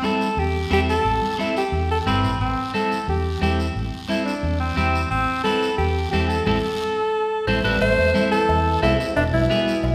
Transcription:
0.02 clean electric guitar C4 E4 A4, alto saxophone A4, high conga, short guiro
0.21 short guiro
0.37 fingered electric bass E2, alto saxophone G4, long guiro
0.70 fingered electric bass E2, clean electric guitar C4 E4 A4, alto saxophone G4, high conga, short guiro
0.89 alto saxophone A4, short guiro
1.05 fingered electric bass A1, long guiro
1.22 high conga
1.38 clean electric guitar C4 E4 A4, alto saxophone E4, high conga, short guiro
1.57 alto saxophone G4, short guiro
1.72 fingered electric bass E2, long guiro
1.91 alto saxophone A4
2.06 fingered electric bass G1, alto saxophone C4, clean electric guitar C4 E4 B4, high conga, short guiro
2.24 fingered electric bass A1, short guiro
2.40 fingered electric bass A1, alto saxophone C4, long guiro
2.74 clean electric guitar C4 E4 A4, alto saxophone A4, high conga, short guiro
2.92 short guiro
3.08 fingered electric bass E2, alto saxophone G4, long guiro
3.41 fingered electric bass E2, clean electric guitar C4 E4 A4, alto saxophone G4, high conga, short guiro
3.60 short guiro
3.76 fingered electric bass A1, long guiro
4.08 clean electric guitar C4 E4 A4, alto saxophone E4, high conga, short guiro
4.26 alto saxophone D4, short guiro
4.43 fingered electric bass E2, long guiro
4.60 alto saxophone C4
4.76 fingered electric bass E2, clean electric guitar C4 E4 G4, alto saxophone C4, high conga, short guiro
4.95 short guiro
5.11 fingered electric bass A1, alto saxophone C4, long guiro
5.44 clean electric guitar C4 E4 B4, alto saxophone A4, high conga, short guiro
5.63 short guiro
5.78 fingered electric bass E2, alto saxophone G4, long guiro
6.11 fingered electric bass E2, clean electric guitar C4 E4 A4, alto saxophone G4, high conga, short guiro
6.29 alto saxophone A4, short guiro
6.45 fingered electric bass A1, clean electric guitar C4 E4 A4, alto saxophone A4, high conga, long guiro
7.47 fingered electric bass A1, trombone A3, clean electric guitar C4 E4 A4, alto saxophone C5, high conga, long guiro
7.64 fingered electric bass A1, trombone G3, clean electric guitar C4 E4 A4, alto saxophone B4, high conga, long guiro
7.81 fingered electric bass A1, trombone A3, alto saxophone C5, cowbell, long guiro
7.98 fingered electric bass E2
8.14 clean electric guitar C4 E4 A4, high conga, short guiro
8.32 trombone E3, alto saxophone A4, short guiro
8.49 fingered electric bass E2, cowbell, long guiro
8.82 fingered electric bass C2, trombone C3, clean electric guitar C4 E4 A4, alto saxophone E4, high conga, low timbale, short guiro
8.99 trombone C3, alto saxophone E4, short guiro
9.16 fingered electric bass E1, trombone B2, alto saxophone D4, cowbell, long guiro
9.33 fingered electric bass B1, trombone B2, alto saxophone E4, high conga
9.50 clean electric guitar B3 E4 G#4, high conga, short guiro
9.68 short guiro
9.84 fingered electric bass B1, cowbell, long guiro

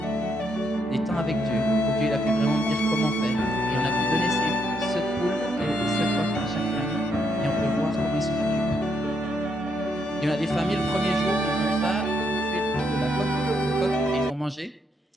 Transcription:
Already playing: grand piano D2 A2 A3 D4 F#4 A4, cello F#3, viola A3
0.02 grand piano D5, violin E5
0.21 grand piano F#5
0.37 cello F#3, viola A3, grand piano D5, violin D5
0.56 grand piano F#4
0.73 cello G3, grand piano D4
0.92 grand piano A3
1.10 grand piano C#2, cello A3, viola A3, violin E5
1.30 grand piano C#3
1.49 grand piano A3
1.67 grand piano E4
1.87 grand piano A4
2.09 grand piano E4
2.27 grand piano E5, violin C#6
2.47 grand piano A5
2.66 grand piano E5
2.85 grand piano A4
3.01 grand piano E4
3.20 grand piano A3
3.36 grand piano B1, cello G3, viola B3, violin A5
3.56 grand piano B2
3.74 grand piano B3
3.92 grand piano D4
4.11 grand piano G4
4.29 grand piano B4
4.46 grand piano D5
4.64 grand piano G5
4.81 cello G3, viola B3, violin D5, grand piano D5
5.01 grand piano G4
5.21 grand piano D4
5.40 grand piano B3
5.57 grand piano A#1, cello G#3, viola D4, violin F5
5.81 grand piano A#2
5.98 grand piano G#3
6.16 grand piano D4
6.34 grand piano A1, cello A3, viola D4, violin F#5
6.56 grand piano A2
6.73 grand piano A3
6.95 grand piano D4
7.12 grand piano A1, cello G3, viola C#4, violin E5
7.37 grand piano E2
7.57 grand piano A3
7.77 grand piano C#4
7.94 grand piano D2, cello F#3, viola D4, violin E5
8.18 grand piano A2
8.40 grand piano A3
8.59 grand piano D4
8.79 cello F#3, viola D4, grand piano F#4, violin D5
9.03 grand piano A4
9.24 grand piano D5
9.45 grand piano F#5
9.65 violin D5, grand piano D5
9.86 grand piano F#4
10.09 grand piano D4
10.30 grand piano A3
10.48 grand piano D2, cello A3, viola D5, violin F#5
10.67 grand piano A2
10.87 grand piano A3
11.07 grand piano D4
11.27 grand piano A4, violin G5
11.45 grand piano D4
11.64 grand piano D5
11.82 grand piano A5
12.00 viola F#4, grand piano D5
12.05 violin A5
12.20 grand piano A4
12.37 grand piano D4, viola A4
12.55 grand piano A3
12.74 grand piano D2
12.78 cello B3, viola B4, violin G5
12.96 grand piano D3
13.15 grand piano G3
13.34 grand piano D4
13.52 viola G4, grand piano B4
13.71 grand piano G4
13.89 grand piano D5, violin E5
14.06 grand piano B5
14.26 grand piano D5

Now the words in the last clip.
des temps avec Dieu, où Dieu a pu vraiment me dire comment faire. Et on a pu donner ces, cette poule et ce coq à chaque famille, et on peut voir comment ils s'en occupent. Et on a des familles, le premier jour, ils ont eu ça, ils ont tué le poulet, la coque et, le coq, et ils ont mangé.